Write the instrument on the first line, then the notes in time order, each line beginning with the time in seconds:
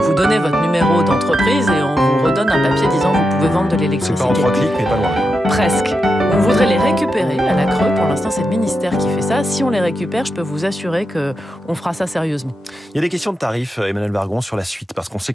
grand piano
Already playing: G3 C#4 E4 C#5 C#6
0.17 E6
0.23 D3 F#5 D6 F#6
0.53 A3 C4 D4 D5 A5 D6
0.81 G2 B4 G5 B5
1.11 G3 B3 D4 D5 D6
1.33 G6
1.39 G2 B5 G6 B6
1.67 G3 D4 F4 G5 D6 G6
1.97 C3 C5 G5 C6
2.25 G3 E4 E5 E6
2.48 G6
2.53 C#3 G3 C#4 E4 A#5 A#6
2.71 A#4 A#5
2.84 D3 F#3 C4 D4 B4 B5
3.01 A4 A5
3.14 G2 G4 D5 G5
3.43 E2 E3
3.73 G2 G3
4.01 F#2 F#3
4.29 G2 B3 D4 B4
4.46 G4 D5
4.57 G3 B3 D4
4.74 C5 A5
4.86 D2 B4 G5
5.04 A4 F#5
5.16 G3 B3 D4 B4 G5
5.33 G4 E5
5.45 G2 A4 F#5
5.62 B4 G5
5.73 A3 C4 D4 A4 F#5
5.91 G4 E5
6.03 G2 A4 F#5
6.20 F#4 D5
6.31 G#1 G#2 G4 E5
6.49 F#4 D5
6.60 G2 C5 G5
6.78 E5 B5
6.92 G3 C4 E4
7.08 C5 A5
7.20 C3
7.39 C5 G5
7.49 F#1 F#2
7.68 A4 F#5
7.79 G2 G4 E5
7.98 A4 F#5
8.09 F#3 C4 D4
8.25 C5 A5
8.37 G2
8.66 F#3 C4 D4
8.92 G2 D3 B3 D4 G4 B4 G5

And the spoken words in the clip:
Vous donnez votre numéro d'entreprise et on vous redonne un papier disant vous pouvez vendre de l'électricité. C'est pas en trois clics, mais pas loin. Quoi. Presque. On voudrait les récupérer à la Creux. Pour l'instant, c'est le ministère qui fait ça. Si on les récupère, je peux vous assurer que on fera ça sérieusement. Il y a des questions de tarifs, Emmanuel Bargon, sur la suite, parce qu'on sait